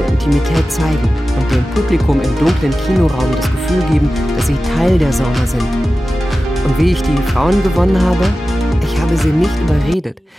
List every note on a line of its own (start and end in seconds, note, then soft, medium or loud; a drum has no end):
0.00 1.96 F3 medium
0.00 1.96 F4 medium
0.08 1.98 A#1 medium
0.08 1.98 D3 medium
0.08 1.98 A#3 medium
0.08 0.42 D4 medium
0.08 0.42 F4 medium
0.08 0.42 A#4 medium
0.08 0.17 A#4 loud
0.08 0.42 F5 loud
0.08 kick loud
0.08 closed hi-hat medium
0.21 0.29 A#3 medium
0.21 closed hi-hat soft
0.32 0.41 A#3 medium
0.32 open hi-hat loud
0.45 1.62 D4 medium
0.45 1.62 F4 medium
0.45 0.53 G#4 medium
0.45 1.62 A#4 medium
0.45 1.62 F5 medium
0.45 closed hi-hat medium
0.56 0.65 A#3 medium
0.56 kick loud
0.56 clap loud
0.56 closed hi-hat medium
0.69 0.76 G#4 medium
0.80 0.89 A#3 medium
0.80 open hi-hat loud
0.93 1.00 A#3 medium
0.93 closed hi-hat medium
1.04 1.13 G#4 loud
1.04 kick loud
1.04 closed hi-hat medium
1.16 1.24 A#3 medium
1.16 clap soft
1.28 1.37 A#3 medium
1.28 open hi-hat loud
1.41 1.48 A#3 medium
1.41 closed hi-hat medium
1.52 kick loud
1.52 clap loud
1.52 closed hi-hat medium
1.65 1.72 A#3 medium
1.65 1.97 D4 medium
1.65 1.97 F4 medium
1.65 1.97 A#4 medium
1.65 1.97 F5 medium
1.76 1.85 G#4 medium
1.76 open hi-hat loud
1.76 high woodblock medium
1.89 1.96 A#3 medium
1.89 closed hi-hat medium
2.00 3.90 G#1 medium
2.00 3.90 C3 medium
2.00 5.80 D#3 medium
2.00 3.90 G#3 medium
2.00 2.34 C4 medium
2.00 2.34 D#4 medium
2.00 3.90 D#4 medium
2.00 2.34 G#4 medium
2.00 2.09 C5 loud
2.00 2.34 D#5 loud
2.00 kick loud
2.00 closed hi-hat medium
2.13 2.21 D#4 medium
2.13 closed hi-hat soft
2.24 2.33 D#4 medium
2.24 open hi-hat loud
2.37 3.54 C4 medium
2.37 3.54 D#4 medium
2.37 3.54 G#4 medium
2.37 2.44 A#4 medium
2.37 3.54 D#5 loud
2.37 closed hi-hat soft
2.48 2.57 D#4 medium
2.48 kick loud
2.48 clap loud
2.48 closed hi-hat medium
2.61 2.68 A#4 loud
2.72 2.81 D#4 medium
2.72 open hi-hat loud
2.85 2.92 D#4 medium
2.85 closed hi-hat medium
2.96 3.05 D#5 loud
2.96 kick loud
2.96 closed hi-hat medium
3.09 3.16 D#4 medium
3.09 open hi-hat medium
3.20 3.29 D#4 medium
3.20 open hi-hat loud
3.33 3.40 D#4 medium
3.33 closed hi-hat medium
3.33 high woodblock medium
3.44 kick loud
3.44 clap loud
3.44 closed hi-hat medium
3.57 3.89 C4 medium
3.57 3.64 D#4 medium
3.57 3.89 D#4 medium
3.57 3.89 G#4 medium
3.57 3.89 D#5 medium
3.68 3.77 G5 medium
3.68 open hi-hat loud
3.81 3.88 D#4 medium
3.81 closed hi-hat medium
3.92 5.82 D#1 medium
3.92 5.82 G3 medium
3.92 5.82 A#3 medium
3.92 4.26 A#3 medium
3.92 4.26 F4 medium
3.92 9.64 F4 medium
3.92 4.01 G4 loud
3.92 4.26 G4 medium
3.92 4.26 D#5 loud
3.92 kick loud
3.92 closed hi-hat medium
4.05 4.12 A#3 medium
4.05 closed hi-hat soft
4.16 4.25 A#3 medium
4.16 open hi-hat loud
4.29 5.46 A#3 medium
4.29 4.36 F4 medium
4.29 5.46 F4 medium
4.29 5.46 G4 medium
4.29 5.46 D#5 medium
4.29 closed hi-hat medium
4.40 4.49 A#3 medium
4.40 kick loud
4.40 clap loud
4.40 closed hi-hat medium
4.53 4.60 F4 medium
4.64 4.73 A#3 medium
4.64 open hi-hat loud
4.77 4.84 A#3 medium
4.77 closed hi-hat medium
4.88 4.97 F4 loud
4.88 kick loud
4.88 closed hi-hat medium
5.00 5.08 A#3 medium
5.00 clap soft
5.12 5.21 A#3 medium
5.12 open hi-hat loud
5.25 5.32 A#3 medium
5.25 closed hi-hat medium
5.36 kick loud
5.36 clap loud
5.36 closed hi-hat medium
5.49 5.56 A#3 medium
5.49 5.81 A#3 medium
5.49 5.81 F4 medium
5.49 5.81 G4 medium
5.49 5.81 D#5 medium
5.60 5.69 F4 medium
5.60 open hi-hat loud
5.60 high woodblock medium
5.73 5.80 A#3 medium
5.73 closed hi-hat medium
5.84 7.74 F1 medium
5.84 7.74 C3 medium
5.84 7.74 F3 medium
5.84 7.74 G#3 medium
5.84 6.18 C4 medium
5.84 6.18 F4 medium
5.84 5.93 G#4 loud
5.84 6.18 G#4 medium
5.84 6.18 F5 loud
5.84 kick loud
5.84 closed hi-hat medium
5.97 6.04 C4 medium
5.97 closed hi-hat soft
6.08 6.17 C4 medium
6.08 open hi-hat loud
6.21 7.38 C4 medium
6.21 7.38 F4 medium
6.21 6.28 G4 medium
6.21 7.38 G#4 medium
6.21 7.38 F5 medium
6.21 closed hi-hat medium
6.32 6.41 C4 medium
6.32 kick loud
6.32 clap loud
6.32 closed hi-hat medium
6.45 6.52 G4 loud
6.56 6.65 C4 medium
6.56 open hi-hat loud
6.69 6.76 C4 medium
6.69 closed hi-hat medium
6.80 6.89 G4 loud
6.80 kick loud
6.80 closed hi-hat medium
6.93 7.00 C4 medium
6.93 open hi-hat medium
7.04 7.13 C4 medium
7.04 open hi-hat loud
7.17 7.24 C4 medium
7.17 closed hi-hat medium
7.17 high woodblock medium
7.28 kick loud
7.28 clap loud
7.28 closed hi-hat medium
7.41 7.48 C4 medium
7.41 7.73 C4 medium
7.41 7.73 F4 medium
7.41 7.73 G#4 medium
7.41 7.73 F5 medium
7.52 7.61 G4 medium
7.52 open hi-hat loud
7.65 7.72 C4 medium
7.65 closed hi-hat medium
7.76 9.66 A#1 medium
7.76 9.66 D3 medium
7.76 9.66 F3 medium
7.76 9.66 A#3 medium
7.76 8.10 D4 medium
7.76 8.10 F4 medium
7.76 7.85 A#4 loud
7.76 8.10 A#4 medium
7.76 8.10 F5 loud
7.76 kick loud
7.76 closed hi-hat medium
7.89 7.96 A#3 medium
7.89 closed hi-hat soft
8.00 8.09 A#3 medium
8.00 open hi-hat loud
8.13 9.30 D4 medium
8.13 9.30 F4 medium
8.13 8.20 G#4 medium
8.13 9.30 A#4 medium
8.13 9.30 F5 medium
8.13 closed hi-hat medium
8.24 8.33 A#3 medium
8.24 kick loud
8.24 clap loud
8.24 closed hi-hat medium
8.37 8.44 G#4 medium
8.48 8.57 A#3 medium
8.48 open hi-hat loud
8.61 8.68 A#3 medium
8.61 closed hi-hat medium
8.72 8.81 G#4 loud
8.72 kick loud
8.72 closed hi-hat medium
8.84 8.92 A#3 medium
8.84 clap soft
8.96 9.05 A#3 medium
8.96 open hi-hat loud
9.09 9.16 A#3 medium
9.09 closed hi-hat medium
9.20 kick loud
9.20 clap loud
9.20 closed hi-hat medium
9.33 9.40 A#3 medium
9.33 9.65 D4 medium
9.33 9.65 F4 medium
9.33 9.65 A#4 medium
9.33 9.65 F5 medium
9.44 9.53 G#4 medium
9.44 open hi-hat loud
9.44 high woodblock medium
9.57 9.64 A#3 medium
9.57 closed hi-hat medium
9.68 9.94 G#1 medium
9.68 9.94 C3 medium
9.68 9.94 D#3 medium
9.68 9.94 G#3 medium
9.68 9.94 C4 medium
9.68 9.77 D#4 loud
9.68 9.94 D#4 medium
9.68 9.94 G#4 medium
9.68 9.94 D#5 medium
9.68 kick loud
9.68 closed hi-hat medium
9.81 9.88 G#3 medium
9.81 closed hi-hat soft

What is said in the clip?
Intimität zeigen und dem Publikum im dunklen Kinoraum das Gefühl geben, dass sie Teil der Sauna sind. Und wie ich die Frauen gewonnen habe, ich habe sie nicht überredet.